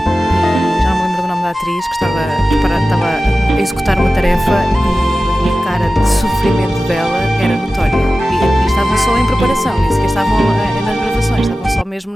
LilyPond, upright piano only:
\new Staff \with { instrumentName = "Upright piano" } { \time 4/4 \key g \minor \tempo 4 = 122 <a ees' f' c''>8 r16 <a ees' f' ees''>4 r2 r16 | <d' g' bes'>8. r16 <d' g' bes'>4~ <d' g' bes'>16 r4. r16 | <a c' f' g' c''>8. r16 <a c' f' g' a'>4~ <a c' f' g' a'>16 r4. r16 | <d' g' bes'>8. r16 <d' g' a'>4~ <d' g' a'>16 r4. r16 |
<a c' f' g' c''>8. r16 <a c' f' g' c''>4~ <a c' f' g' c''>16 r4. r16 | <d' g' bes'>8. r16 <d' g' bes'>4~ <d' g' bes'>16 r4. r16 | }